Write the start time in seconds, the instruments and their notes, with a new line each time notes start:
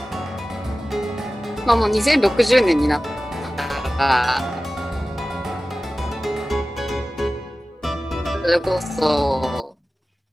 Already playing: cavaquinho B4 C#5 F5
0.11 fingered electric bass F#2, nylon-string guitar F#2 E3 A3 C#4, cavaquinho F#4 A4 C#5 E5, pandeiro, tamborim, maracas, surdo
0.26 nylon-string guitar E3 A3 C#4, cavaquinho A4 C#5 E5, pandeiro, tamborim, maracas
0.38 cavaquinho B4, muted cavaquinho stroke, pandeiro, maracas, surdo
0.50 fingered electric bass F#2, nylon-string guitar E3 A3 C#4, cavaquinho A4 C#5 E5, pandeiro, tamborim, maracas, surdo
0.64 fingered electric bass C#2, nylon-string guitar C#3, pandeiro, maracas, surdo
0.79 cavaquinho A4 C#5 E5, pandeiro, maracas
0.91 nylon-string guitar E3 A3 C#4, cavaquinho F#4 G#4 A4 C#5 E5, pandeiro, tamborim
1.03 fingered electric bass F#2, cavaquinho A4 C#5 E5, pandeiro, maracas, surdo
1.18 fingered electric bass G#2, nylon-string guitar G#2 E3 B3 D4, cavaquinho E4 G#4 B4 D5, pandeiro, tamborim, maracas, surdo
1.32 nylon-string guitar E3 B3 D4, cavaquinho G#4 B4 D5, pandeiro, maracas
1.44 cavaquinho G#4, muted cavaquinho stroke, pandeiro, tamborim
1.56 fingered electric bass B1, nylon-string guitar E3 B3 D4, cavaquinho G#4 A4 B4 D5, pandeiro, maracas, surdo
1.71 fingered electric bass C#2, nylon-string guitar G#2, cavaquinho B4, pandeiro, tamborim, maracas, surdo
1.86 cavaquinho G#4 B4 D5, pandeiro, maracas
1.97 nylon-string guitar E3 B3 D4, cavaquinho E4 G#4 B4 D5, pandeiro, maracas, surdo
2.10 cavaquinho E5, pandeiro, tamborim, maracas
2.24 fingered electric bass B1, nylon-string guitar B2 F#3 A3 D4, cavaquinho D4 A4 B4 C#5 D5, pandeiro, tamborim, maracas, surdo
2.38 nylon-string guitar F#3 A3 D4, cavaquinho A4 B4 D5, pandeiro, tamborim, maracas
2.51 cavaquinho B4, muted cavaquinho stroke, pandeiro, maracas, surdo
2.62 fingered electric bass B1, nylon-string guitar F#3 A3 D4, cavaquinho A4 B4 D5, pandeiro, tamborim, maracas, surdo
2.78 fingered electric bass F#2, nylon-string guitar F#2, pandeiro, maracas, surdo
2.92 cavaquinho A4 B4 D5, pandeiro, maracas
3.04 nylon-string guitar F#3 A3 D4, cavaquinho D4 A4 B4 D5, pandeiro, tamborim
3.16 fingered electric bass B1, cavaquinho A4 B4 D5, pandeiro, maracas, surdo
3.31 fingered electric bass E2, nylon-string guitar E3 B3 D4 A4, cavaquinho E4 A4 B4 D5, pandeiro, tamborim, maracas, surdo
3.45 nylon-string guitar B3 D4 A4, cavaquinho A4 B4 D5, pandeiro, maracas
3.57 cavaquinho B4, muted cavaquinho stroke, pandeiro, tamborim, maracas
3.69 fingered electric bass B1, nylon-string guitar B3 D4 A4, cavaquinho A4 B4 C#5 D5, pandeiro, maracas, surdo
3.84 fingered electric bass E2, nylon-string guitar B2, cavaquinho D5, pandeiro, tamborim, maracas, surdo
3.98 cavaquinho A4 B4 D5, pandeiro, maracas
4.10 nylon-string guitar B3 D4 A4, cavaquinho E4 A4 B4 D5 F#5, pandeiro, maracas
4.24 cavaquinho G#5, pandeiro, tamborim, maracas
4.38 fingered electric bass F2, nylon-string guitar F3 B3 C#4 G#4, cavaquinho F4 B4 C#5 F5, pandeiro, tamborim, maracas, surdo
4.53 cavaquinho B4 C#5 F5, pandeiro, tamborim, maracas
4.65 cavaquinho C#5, muted cavaquinho stroke, pandeiro, maracas, surdo
4.76 fingered electric bass F2, nylon-string guitar B3 C#4 G#4, cavaquinho B4 C#5 F5, pandeiro, tamborim, maracas, surdo
4.91 fingered electric bass G#1, nylon-string guitar F3, pandeiro, maracas, surdo
5.06 cavaquinho B4 C#5 F5, pandeiro, maracas
5.18 nylon-string guitar B3 C#4 G#4, cavaquinho F4 B4 C#5 F5, pandeiro, tamborim
5.30 fingered electric bass F2, cavaquinho B4 C#5 F5, pandeiro, maracas, surdo
5.45 fingered electric bass F#2, nylon-string guitar F#3 C#4 E4 A4, cavaquinho F#4 A4 C#5 E5, pandeiro, tamborim, maracas, surdo
5.59 cavaquinho A4 C#5 E5, pandeiro, maracas
5.70 cavaquinho G#4, muted cavaquinho stroke, pandeiro, tamborim
5.83 fingered electric bass C#2, nylon-string guitar C#4 E4 A4, cavaquinho A4 C#5 E5, pandeiro, maracas, surdo
5.97 fingered electric bass D2, nylon-string guitar C#3, cavaquinho B4, pandeiro, tamborim, maracas, surdo
6.11 cavaquinho A4 C#5 E5, pandeiro, maracas
6.23 nylon-string guitar C#4 E4 A4, cavaquinho F#4 G#4 A4 C#5 E5, pandeiro, surdo
6.36 pandeiro, tamborim, maracas
6.50 fingered electric bass C#2, nylon-string guitar B3 C#4 F4, cavaquinho G#4 B4 C#5, surdo
6.76 fingered electric bass C#2, nylon-string guitar B3 C#4 F4, cavaquinho G#4 B4 C#5, surdo
6.88 fingered electric bass C#2, nylon-string guitar B3 C#4 F4, cavaquinho G#4 B4 C#5, surdo
7.17 fingered electric bass C#2, nylon-string guitar B3 C#4 F4, cavaquinho G#4 B4 C#5, surdo
7.82 fingered electric bass E2, nylon-string guitar B3 D4 E4, trombone E4, cavaquinho B4 D5 E5, surdo
8.11 fingered electric bass E2, nylon-string guitar B3 D4 E4, trombone F#4, cavaquinho B4 D5 E5, surdo
8.24 fingered electric bass E2, nylon-string guitar B3 D4 E4, trombone E4, cavaquinho B4 D5 E5, surdo
8.64 fingered electric bass A1, nylon-string guitar A2 E3 A3 C#4, cavaquinho E4 A4 C#5 E5, pandeiro, tamborim, low agogo, maracas, surdo
8.77 cavaquinho A4 C#5 E5, pandeiro, tamborim, maracas
8.89 nylon-string guitar E3 A3 C#4, muted cavaquinho stroke, pandeiro, low agogo, surdo
9.02 fingered electric bass E2, cavaquinho A4 C#5 E5, pandeiro, tamborim, maracas, surdo
9.17 fingered electric bass E2, nylon-string guitar E3, pandeiro, maracas, surdo
9.30 nylon-string guitar E3 A3 C#4, cavaquinho A4 C#5 E5, pandeiro, high agogo, maracas
9.42 cavaquinho E4 A4 C#5 D5 E5, pandeiro, tamborim, high agogo
9.55 cavaquinho A4 C#5 E5, pandeiro, maracas, surdo